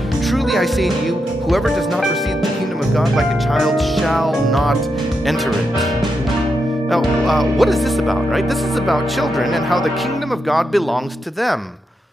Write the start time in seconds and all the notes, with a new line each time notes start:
Already playing: G3 G#3 C4 D#4 G4 C5
0.11 C2 A#2 C3 D#3 A#3 D4, kick, closed hi-hat
0.44 B4
0.50 C4 C5, closed hi-hat
0.72 D2, kick
0.89 snare, closed hi-hat
1.27 C2, closed hi-hat
1.50 C3, kick
1.65 D4 D5, kick, closed hi-hat
1.89 snare
2.03 G4 G5, closed hi-hat
2.26 kick
2.43 snare, closed hi-hat
2.81 A#1 C#3 G#3 C4, closed hi-hat
3.04 snare
3.13 G5
3.18 A#1 F4 F5, kick, closed hi-hat
3.56 D#4 D#5, closed hi-hat
3.80 C#2, kick
3.97 snare, closed hi-hat
4.33 C#4 C#5, closed hi-hat
4.38 A#1
4.57 A#2, kick
4.72 C2 D#3 A#3 C4 D4 C5 D5, closed hi-hat
4.97 D2, snare
5.11 D#2, kick, closed hi-hat
5.35 C2 A#2 G3 D#4
5.51 A#1, snare
5.73 A#2 G3 D#4, mid tom
5.92 B1
6.03 snare
6.19 C3
6.25 C2 A#2 C3 D#3 G3 A#3 D#4 D5, kick, snare
6.31 D#4
6.37 D5
6.96 C3
7.02 C2 A#2 G3 A#3 D#4, kick, crash
7.08 D#4
7.14 D5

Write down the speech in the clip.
Truly I say to you, whoever does not receive the kingdom of God like a child shall not enter it. Now, uh, what is this about, right? This is about children and how the kingdom of God belongs to them.